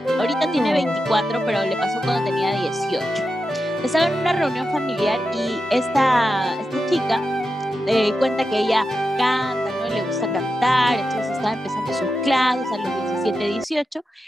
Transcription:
0.05 E3 C4 C5
0.09 A4 B4
0.20 E5
0.33 G5
0.55 E3 C4 A4 B4 A5
0.71 F#5
0.85 E5
1.05 D3 A3 E4 A4 D5
1.31 E5
1.41 D5
1.51 D3 A3 E4 A4 E5
1.79 F#5
2.01 C3 E3 A3 G4 G5
2.15 A5
2.29 A5
2.51 C3 E3 A3 G4 G5
2.79 G5
2.99 A2 E3 D4 F#4 E5
3.27 F#5
3.42 E5
3.48 A2 E3 D4 F#4 D5
3.77 A2 E3 D4 F#4
3.99 A2 D3 A3 F#4 D5
4.11 E5
4.25 G5
4.46 A2 D3 A3 A5
4.50 F#4
4.61 F#5
4.76 E5
4.96 G2 E3 B3 F#4 D5
5.25 E5
5.36 D5
5.46 G2 E3 B3 F#4 E5
5.72 G2 E3 B3 F#4
5.94 A2 D3 C4 F#4 C5
6.08 E5
6.23 G5
6.43 A2 D3 C4 F#4 A5
6.49 A5
6.71 A2 D3 C4 F#4 D5
6.75 D5
6.94 G2 D3 B3 G4 G5
7.17 G5 A5
7.23 G5
7.40 G2 D3 B3 F#5 G5
7.45 G4 G5
7.71 G2 D3 B3 G4
7.91 G2 E3 C4 G4 E5
8.05 E5
8.10 D5
8.17 E5
8.25 E5
8.40 G2 E3 C4 G4 G5
8.46 G5
8.67 B5
8.75 A5 B5
8.85 G5 A5
8.91 G2 D3 B3 G4 G5
9.15 A5
9.21 A5
9.29 G5
9.41 G2 D3 B3 G4 E5
9.46 E5
9.67 G2 D3 B3 G4 D5
9.72 D5
9.89 C3 E3 A3 E4 E5
9.95 E5
10.04 D5
10.19 E5
10.38 C3 E3 A3 E4 G5
10.42 G5
10.65 C3 E3 A3 E4 B5
10.70 B5
10.80 A5
10.87 G2 D3 C4 D4 G5
10.91 G5
11.17 E5
11.30 F5
11.38 G2 D3 B3 D4 G5
11.67 B5
11.86 G2 E3 C4 E4 E5
11.91 E5
12.02 D5
12.14 E5
12.32 G2 E3 G5 A5
12.36 C4 E4 G5
12.64 B5
12.75 A5
12.84 G2 F3 C4 F4 G5
13.15 A5
13.24 G5
13.33 G2 F3 C4 F4 E5

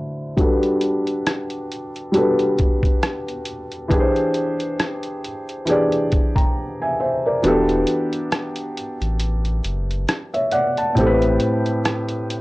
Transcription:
Already playing: D3 A3 E4 F#4 C5
0.37 G3 D4 F#4 A4, kick, closed hi-hat
0.42 B4
0.63 closed hi-hat
0.81 closed hi-hat
1.07 closed hi-hat
1.27 cross-stick, closed hi-hat
1.50 closed hi-hat
1.72 closed hi-hat
1.96 closed hi-hat
2.12 G3 D4 F#4 A4, closed hi-hat
2.17 B4
2.39 closed hi-hat
2.59 kick, closed hi-hat
2.83 kick, closed hi-hat
3.03 cross-stick, closed hi-hat
3.28 closed hi-hat
3.45 closed hi-hat
3.72 closed hi-hat
3.88 E3 D4 G4 G#4, kick, closed hi-hat
3.94 B4
4.00 C5
4.16 closed hi-hat
4.34 closed hi-hat
4.60 closed hi-hat
4.80 cross-stick, closed hi-hat
5.03 closed hi-hat
5.24 closed hi-hat
5.49 closed hi-hat
5.65 E3 D4 G4 G#4, closed hi-hat
5.71 D5
5.92 closed hi-hat
6.12 kick, closed hi-hat
6.36 G5 A#5, kick, closed hi-hat
6.82 E5 G#5
7.00 C5 E5
7.26 A#4 D5
7.42 E1 E3 B3 D4 F#4, closed hi-hat
7.46 G4 A4
7.69 closed hi-hat
7.87 closed hi-hat
8.13 closed hi-hat
8.32 cross-stick, closed hi-hat
8.56 closed hi-hat
8.77 closed hi-hat
9.01 A1, closed hi-hat
9.20 closed hi-hat
9.45 closed hi-hat
9.64 F#1, closed hi-hat
9.91 closed hi-hat
10.09 cross-stick, closed hi-hat
10.34 C#5 E5, closed hi-hat
10.51 D5 F#5, closed hi-hat
10.77 F#5 A5, closed hi-hat
10.95 A1 A2 A3 C4, closed hi-hat
10.99 G4 A4
11.07 B4
11.22 closed hi-hat
11.40 closed hi-hat
11.66 closed hi-hat
11.85 cross-stick, closed hi-hat
12.09 closed hi-hat
12.30 closed hi-hat

